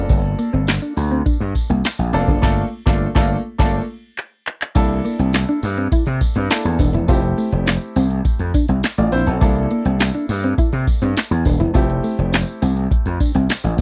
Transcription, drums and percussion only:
0.09 kick, closed hi-hat, tambourine
0.39 closed hi-hat, tambourine
0.67 snare, clap, closed hi-hat, tambourine
0.97 closed hi-hat, tambourine
1.26 kick, closed hi-hat, tambourine
1.55 kick, closed hi-hat, tambourine
1.84 snare, clap, closed hi-hat, tambourine
2.13 open hi-hat, tambourine
2.28 kick
2.42 kick, snare, crash
2.86 kick, snare
3.15 kick, snare
3.59 kick, snare, crash
4.18 clap
4.47 clap
4.62 clap
4.75 kick, closed hi-hat, crash, tambourine
5.05 closed hi-hat, tambourine
5.19 closed hi-hat
5.33 snare, clap, closed hi-hat, tambourine
5.48 closed hi-hat
5.63 open hi-hat, tambourine
5.77 closed hi-hat
5.92 kick, closed hi-hat, tambourine
6.06 closed hi-hat
6.21 kick, closed hi-hat, tambourine
6.35 closed hi-hat
6.50 snare, clap, closed hi-hat, tambourine
6.65 closed hi-hat
6.79 kick, open hi-hat, tambourine
6.93 closed hi-hat
7.08 kick, closed hi-hat, tambourine
7.38 closed hi-hat, tambourine
7.52 closed hi-hat
7.66 snare, clap, closed hi-hat, tambourine
7.81 closed hi-hat
7.96 open hi-hat, tambourine
8.10 closed hi-hat
8.25 kick, closed hi-hat, tambourine
8.39 closed hi-hat
8.54 kick, closed hi-hat, tambourine
8.68 closed hi-hat
8.83 snare, clap, closed hi-hat, tambourine
8.98 closed hi-hat
9.12 open hi-hat, tambourine
9.26 closed hi-hat
9.41 kick, closed hi-hat, tambourine
9.71 closed hi-hat
9.85 closed hi-hat
9.99 snare, clap, closed hi-hat, tambourine
10.14 closed hi-hat
10.29 open hi-hat, tambourine
10.44 closed hi-hat
10.58 kick, closed hi-hat, tambourine
10.73 closed hi-hat
10.87 kick, closed hi-hat, tambourine
11.02 closed hi-hat
11.17 snare, clap, closed hi-hat, tambourine
11.32 closed hi-hat
11.45 kick, open hi-hat, tambourine
11.60 closed hi-hat
11.74 kick, closed hi-hat, tambourine
11.90 closed hi-hat
12.04 closed hi-hat, tambourine
12.19 closed hi-hat
12.33 snare, clap, closed hi-hat, tambourine
12.48 closed hi-hat
12.62 closed hi-hat, tambourine
12.77 closed hi-hat
12.91 kick, closed hi-hat
13.06 closed hi-hat
13.20 kick, closed hi-hat, tambourine
13.35 closed hi-hat
13.49 snare, clap, closed hi-hat, tambourine

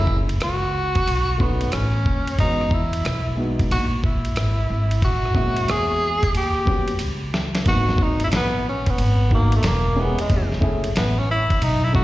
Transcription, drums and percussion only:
0.07 kick
0.29 ride
0.41 cross-stick, hi-hat pedal, ride
0.95 kick, ride
1.08 ride
1.40 kick
1.61 ride
1.72 cross-stick, hi-hat pedal, ride
2.06 kick
2.27 ride
2.39 kick, ride
2.61 cross-stick
2.71 kick
2.93 ride
3.05 cross-stick, hi-hat pedal, ride
3.59 kick, ride
3.71 ride
4.04 kick
4.25 ride
4.36 cross-stick, hi-hat pedal, ride
4.91 ride
5.02 kick, ride
5.25 cross-stick
5.35 kick, cross-stick
5.57 ride
5.68 cross-stick, hi-hat pedal, ride
6.23 kick, ride
6.35 ride
6.67 kick
6.88 ride
6.99 hi-hat pedal, ride
7.34 snare
7.55 snare, ride
7.66 kick, ride
7.89 snare
7.98 kick
8.20 ride
8.32 snare, hi-hat pedal, ride
8.86 kick, ride
8.98 ride
9.31 kick
9.52 ride
9.63 snare, hi-hat pedal, ride
10.19 ride
10.30 kick, ride
10.52 snare
10.62 kick
10.84 ride
10.96 snare, hi-hat pedal, ride
11.50 kick, ride
11.62 ride
11.95 kick

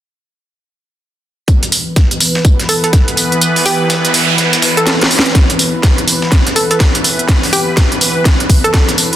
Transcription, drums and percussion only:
1.48 kick, closed hi-hat, tambourine
1.63 closed hi-hat
1.72 open hi-hat, tambourine
1.96 kick, snare, closed hi-hat, tambourine
2.11 closed hi-hat
2.20 open hi-hat, tambourine
2.35 snare
2.45 kick, closed hi-hat, tambourine
2.59 snare, closed hi-hat
2.69 open hi-hat, tambourine
2.84 closed hi-hat
2.93 kick, snare, closed hi-hat, tambourine
3.08 closed hi-hat
3.17 open hi-hat, tambourine
3.32 closed hi-hat
3.41 closed hi-hat, tambourine
3.56 snare, open hi-hat
3.66 open hi-hat, tambourine
3.90 snare, closed hi-hat, tambourine
4.05 closed hi-hat
4.14 open hi-hat, tambourine
4.38 snare, closed hi-hat, tambourine
4.53 snare, closed hi-hat, tambourine
4.62 snare, open hi-hat, tambourine
4.77 closed hi-hat
4.87 snare, closed hi-hat, tambourine
5.01 snare, closed hi-hat
5.11 open hi-hat, tambourine
5.19 snare
5.26 closed hi-hat
5.35 kick, snare, closed hi-hat, tambourine
5.50 closed hi-hat
5.59 open hi-hat, tambourine
5.83 kick, snare, closed hi-hat, tambourine
5.98 closed hi-hat
6.08 open hi-hat, tambourine
6.22 snare
6.32 kick, snare, closed hi-hat, tambourine
6.47 snare, closed hi-hat
6.56 open hi-hat, tambourine
6.71 closed hi-hat
6.80 kick, snare, closed hi-hat, tambourine
6.95 closed hi-hat
7.04 open hi-hat, tambourine
7.19 closed hi-hat
7.28 kick, snare, closed hi-hat, tambourine
7.43 snare, open hi-hat
7.53 open hi-hat, tambourine
7.77 kick, snare, closed hi-hat, tambourine
7.92 closed hi-hat
8.01 open hi-hat, tambourine
8.25 kick, snare, closed hi-hat, tambourine
8.40 closed hi-hat
8.49 kick, open hi-hat, tambourine
8.64 closed hi-hat
8.74 kick, snare, closed hi-hat, tambourine
8.88 snare, closed hi-hat
8.98 open hi-hat, tambourine

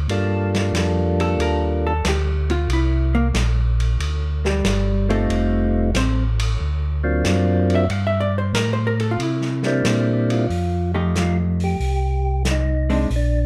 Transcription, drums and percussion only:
0.09 ride
0.54 snare, ride
0.74 snare, hi-hat pedal, ride
1.20 ride
1.40 ride
2.04 snare, hi-hat pedal, ride
2.50 ride
2.70 ride
3.34 snare, hi-hat pedal, ride
3.80 ride
4.00 ride
4.45 snare
4.64 snare, hi-hat pedal, ride
5.10 ride
5.30 ride
5.94 snare, hi-hat pedal, ride
6.40 ride
7.24 snare, hi-hat pedal, ride
7.70 ride
7.90 ride
8.54 snare, hi-hat pedal, ride
9.00 ride
9.20 ride
9.41 snare
9.63 snare
9.85 snare, hi-hat pedal, ride
10.30 ride
10.50 open hi-hat
11.15 snare, closed hi-hat
11.60 open hi-hat
11.80 open hi-hat
12.45 snare, closed hi-hat
12.90 open hi-hat
13.10 open hi-hat

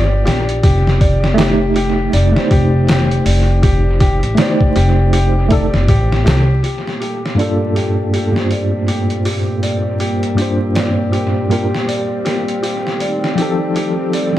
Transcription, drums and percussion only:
0.27 snare, open hi-hat
0.49 closed hi-hat
0.63 kick, open hi-hat
0.87 snare
1.01 kick, open hi-hat
1.24 snare
1.38 snare, open hi-hat
1.76 open hi-hat
2.13 open hi-hat
2.36 snare
2.51 kick, open hi-hat
2.88 snare, open hi-hat
3.11 closed hi-hat
3.26 open hi-hat
3.63 kick, open hi-hat
4.00 kick, open hi-hat
4.23 closed hi-hat
4.37 snare, open hi-hat
4.61 kick
4.76 open hi-hat
5.13 open hi-hat
5.51 kick, open hi-hat
5.74 snare
5.88 kick, open hi-hat
6.12 snare
6.27 snare, open hi-hat
6.64 open hi-hat
6.87 snare
7.02 open hi-hat
7.26 snare
7.39 open hi-hat
7.76 open hi-hat
8.14 open hi-hat
8.36 snare
8.51 open hi-hat
8.88 open hi-hat
9.10 closed hi-hat
9.25 open hi-hat
9.63 open hi-hat
10.00 open hi-hat
10.23 closed hi-hat
10.38 open hi-hat
10.75 snare, open hi-hat
11.13 open hi-hat
11.51 open hi-hat
11.74 snare
11.89 open hi-hat
12.26 snare, open hi-hat
12.48 closed hi-hat
12.64 open hi-hat
12.87 snare
13.00 open hi-hat
13.24 snare
13.38 open hi-hat
13.76 open hi-hat
14.13 open hi-hat

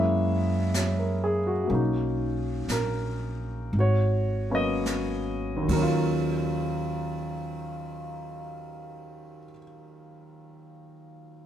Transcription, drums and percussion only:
0.74 snare, hi-hat pedal
1.69 brush sweep
2.69 snare, hi-hat pedal
3.73 brush sweep
4.86 snare, hi-hat pedal
5.69 kick, ride

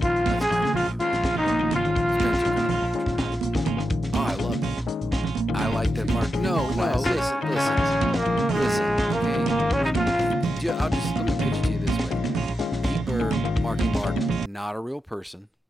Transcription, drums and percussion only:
0.01 kick, closed hi-hat, high conga
0.16 closed hi-hat
0.26 kick, snare, closed hi-hat, high conga
0.41 snare, closed hi-hat
0.50 closed hi-hat, high conga
0.62 snare, closed hi-hat, high conga
0.74 open hi-hat, low conga
0.89 closed hi-hat
0.99 closed hi-hat, high conga
1.13 snare, closed hi-hat
1.24 kick, snare, closed hi-hat
1.35 low conga
1.46 closed hi-hat, high conga
1.59 high conga
1.71 closed hi-hat, high conga, low conga
1.85 closed hi-hat
1.96 kick, closed hi-hat, high conga
2.09 closed hi-hat
2.20 kick, snare, closed hi-hat, high conga
2.33 kick, snare
2.45 snare, closed hi-hat, high conga
2.57 snare, closed hi-hat, high conga
2.69 open hi-hat, low conga
2.93 closed hi-hat, high conga
3.06 kick, snare
3.18 kick, snare, closed hi-hat
3.32 snare, closed hi-hat
3.41 closed hi-hat, high conga
3.55 kick, snare, closed hi-hat
3.66 closed hi-hat, high conga, low conga
3.79 snare
3.90 kick, closed hi-hat, high conga
4.03 snare, closed hi-hat
4.14 kick, snare, closed hi-hat, high conga
4.27 snare, closed hi-hat
4.38 snare, closed hi-hat, high conga
4.49 snare, closed hi-hat, high conga
4.62 open hi-hat, low conga
4.76 snare, closed hi-hat
4.86 closed hi-hat, high conga
5.01 closed hi-hat
5.12 kick, snare, closed hi-hat
5.24 snare, low conga
5.35 closed hi-hat, high conga
5.59 closed hi-hat, high conga, low conga
5.74 closed hi-hat
5.84 kick, closed hi-hat, high conga
5.97 closed hi-hat
6.08 kick, snare, closed hi-hat, high conga
6.21 kick, snare
6.33 closed hi-hat, high conga
6.44 closed hi-hat, high conga
6.56 open hi-hat, low conga
6.70 snare, high conga
6.81 closed hi-hat, high conga
6.94 kick
7.05 kick, snare, closed hi-hat
7.18 closed hi-hat
7.77 kick, snare, crash, high conga
7.90 snare
8.01 kick, ride bell, high conga
8.14 snare, ride bell
8.26 ride bell, high conga
8.38 snare, high conga
8.49 open hi-hat, low conga
8.62 snare, ride bell, high conga
8.73 ride bell, high conga
8.98 kick, snare, ride bell
9.10 snare, ride bell, low conga
9.22 ride bell, high conga
9.34 high conga
9.46 snare, ride bell, high conga, low conga
9.60 ride bell
9.71 kick, snare, ride bell, high conga
9.95 kick, snare, ride bell, high conga
10.07 kick, snare, ride bell
10.19 snare, ride bell, high conga
10.30 high conga
10.43 open hi-hat, low conga
10.56 ride bell
10.68 ride bell, high conga
10.80 kick, snare
10.92 kick, snare, ride bell
11.04 snare, ride bell, low conga
11.16 ride bell, high conga
11.28 kick, snare
11.39 ride bell, high conga, low conga
11.53 snare
11.63 kick, ride bell, high conga
11.87 kick, snare, ride bell, high conga
11.99 snare, ride bell
12.11 ride bell, high conga
12.24 snare, high conga
12.35 open hi-hat, low conga
12.48 ride bell
12.59 snare, ride bell, high conga
12.73 snare
12.84 kick, snare, ride bell
12.95 ride bell, low conga
13.08 ride bell, high conga
13.31 snare, ride bell, high conga, low conga
13.45 ride bell
13.55 kick, ride bell, high conga
13.79 kick, snare, ride bell, high conga
13.94 kick, snare, ride bell
14.04 ride bell, high conga
14.16 snare, high conga
14.29 open hi-hat, low conga
14.40 ride bell, high conga

